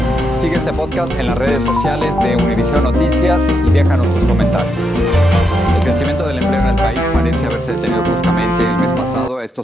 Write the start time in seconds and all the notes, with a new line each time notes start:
Already playing: A1
0.00 C3 C4 C5, high bongo, high conga, short guiro, maracas
0.18 C3 C4 C5, high bongo, high conga, high timbale, long guiro, maracas
0.37 high bongo, high conga, maracas
0.55 D#3 D#4 G4, high bongo, high conga, high timbale, short guiro, maracas
0.73 D2, high conga, short guiro, maracas
0.92 C3 C4 C5, high bongo, high conga, high timbale, long guiro, maracas
1.10 A1 F#3 F#4 A4, high bongo, high conga, high timbale, maracas
1.28 G1, high bongo, low bongo, high conga, low timbale, short guiro, maracas
1.47 A#2 A#3 A#4, high bongo, high conga, high timbale, short guiro, maracas
1.65 high bongo, high conga, high timbale, long guiro, maracas
1.83 D3 D4 F4, high bongo, high conga, maracas
2.01 G3, high bongo, high conga, high timbale, short guiro, maracas
2.20 A#1 A#2 A#3 A#4, high conga, high timbale, short guiro, maracas
2.39 G3, high bongo, high conga, low conga, high timbale, long guiro, maracas
2.57 D3 A#3 D4 F4, high bongo, high conga, maracas
2.75 C2, high bongo, low bongo, high conga, high timbale, low timbale, short guiro, maracas
2.93 C3 C4 D#4 C5, high bongo, high conga, short guiro, maracas
3.12 C3 C4 C5, high bongo, high conga, high timbale, long guiro, maracas
3.30 high bongo, high conga, maracas
3.48 D#3 D#4 G4, high bongo, high conga, high timbale, short guiro, maracas
3.67 F2, high bongo, high conga, high timbale, short guiro, maracas
3.79 high timbale
3.85 C#3 C#4 C#5, low bongo, high conga, long guiro, maracas
4.03 F3 F4 A4, low bongo, high conga, low timbale, maracas
4.16 low timbale
4.21 A#1, low bongo, high conga, short guiro, maracas
4.29 low timbale
4.40 D3 D4 D5, low bongo, high conga, low timbale, short guiro, maracas
4.53 low timbale
4.58 high bongo, high conga, high timbale, long guiro, maracas
4.77 F3 F4 A4, high bongo, high conga, maracas
4.95 A#3, high bongo, high conga, high timbale, short guiro, maracas
5.13 F2 D3 D4 D5, high conga, high timbale, short guiro, maracas
5.31 A#3, high bongo, high conga, low conga, high timbale, long guiro, maracas
5.50 F3 G3 F4 A4, high bongo, high conga, maracas
5.67 E2, high bongo, low bongo, high conga, high timbale, low timbale, short guiro, maracas
5.86 D3 F3 D4 D5, high bongo, high conga, short guiro, maracas
6.04 D3 D4 D5, high bongo, high conga, high timbale, long guiro, maracas
6.22 high bongo, high conga, maracas
6.41 G3 G4 B4, high bongo, high conga, high timbale, short guiro, maracas
6.59 A1, high conga, short guiro, maracas
6.77 C#3 G3 C#4 C#5, high bongo, high conga, high timbale, long guiro, maracas
6.96 C#2 E3 E4 G4, high bongo, high conga, high timbale, maracas
7.14 D2, high bongo, low bongo, high conga, short guiro, maracas
7.32 C3 C#3 C4 C5, high bongo, high conga, high timbale, short guiro, maracas
7.50 high bongo, high conga, high timbale, long guiro, maracas
7.69 F3 F4 A4, high bongo, high conga, maracas
7.87 F3, high bongo, high conga, high timbale, short guiro, maracas
8.05 A1 C3 C4 C5, high conga, high timbale, short guiro, maracas
8.23 F3, high bongo, high conga, low conga, high timbale, long guiro, maracas
8.41 F3 F4 A4, high bongo, maracas
8.60 G#1, high bongo, low bongo, high conga, high timbale, short guiro, maracas
8.78 C3 C4 C5, high bongo, high conga, short guiro, maracas
8.96 C3 C4 C5, high bongo, high conga, high timbale, long guiro, maracas
9.14 high bongo, high conga, high timbale, maracas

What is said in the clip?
Sigue este podcast en las redes sociales de Univision Noticias y déjanos tus comentarios. El crecimiento del empleo en el país parece haberse detenido bruscamente el mes pasado, esto